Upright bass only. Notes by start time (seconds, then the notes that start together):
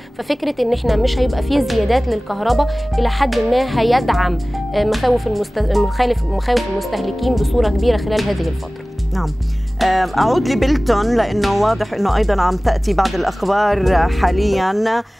0.74 B1
0.88 C2
1.55 A#1
1.69 C2
3.72 A#1
4.79 A#1
4.94 A1
7.23 B1
7.37 C2
8.04 A#1
8.18 C2
10.21 A#1
11.29 A#1
11.43 A1
13.72 B1
13.86 C2
14.53 A#1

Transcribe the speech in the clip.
ففكرة إن إحنا مش هيبقى فيه زيادات للكهرباء إلى حد ما هيدعم آه، مخاوف المست... مخالف مخاوف المستهلكين بصورة كبيرة خلال هذه الفترة. نعم. أعود لبلتون لأنه واضح أنه أيضا عم تأتي بعض الأخبار حاليا.